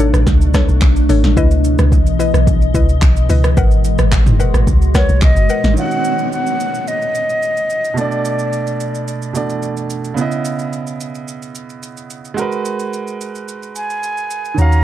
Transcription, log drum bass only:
0.00 0.12 G#1 medium
0.14 0.26 A1 loud
0.27 0.66 C#2 loud
0.69 0.81 B1 medium
0.82 1.08 B1 loud
1.09 1.23 G#1 loud
1.24 1.36 A1 medium
1.37 1.76 C#2 loud
1.79 2.08 C#2 loud
2.06 2.32 B1 medium
2.34 2.72 B1 loud
2.74 3.00 C#2 medium
3.02 3.28 B1 medium
3.30 3.56 C#2 medium
3.57 3.97 G#1 loud
3.99 4.25 G#1 medium
4.27 4.52 F#1 medium
4.54 4.66 G#1 medium
4.67 5.07 C#2 loud
5.09 5.21 B1 medium
5.22 5.36 B1 loud
5.37 5.49 F#1 medium
5.64 5.77 G#1 medium

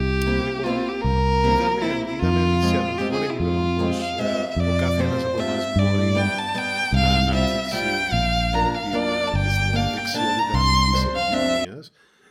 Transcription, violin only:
0.00 0.65 G4 loud
0.63 0.90 F4 medium
0.88 1.02 G4 medium
1.01 1.83 A#4 loud
1.82 2.06 E4 loud
2.07 2.21 E4 medium
2.20 3.00 F4 loud
2.98 3.12 G4 medium
3.12 3.31 G#4 medium
3.29 3.40 E4 medium
3.38 3.99 F4 medium
4.02 4.21 F5 medium
4.19 4.50 E5 medium
4.51 4.61 E5 medium
4.60 5.02 D5 medium
5.00 5.41 C5 medium
5.39 5.81 E5 medium
5.79 6.20 D5 medium
6.18 6.40 G5 loud
6.39 6.59 A5 medium
6.57 6.95 G5 loud
6.96 7.32 F5 loud
7.35 7.71 E5 loud
7.73 8.13 G5 loud
8.12 8.56 F5 loud
8.54 8.77 A#5 medium
8.75 8.96 F5 medium
8.95 9.29 D5 loud
9.27 9.37 A5 medium
9.35 9.77 G5 loud
9.76 9.99 F5 loud
9.97 10.15 G5 loud
10.17 10.40 A5 loud
10.39 10.56 A#5 medium
10.55 10.94 C6 loud
11.15 11.36 F5 medium
11.34 11.65 E5 loud

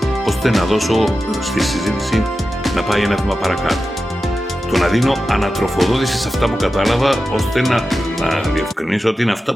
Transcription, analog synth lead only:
0.02 0.36 G4 loud
0.42 0.75 E4 loud
0.81 2.02 D4 loud
2.13 2.46 F4 loud
2.52 2.86 F4 loud
2.92 4.13 G4 loud
4.24 4.57 F4 loud
4.63 4.96 F4 loud
5.02 6.23 G4 loud
6.34 6.67 D4 loud
6.73 7.07 D4 medium
7.13 8.34 E4 loud
8.44 8.73 D4 loud

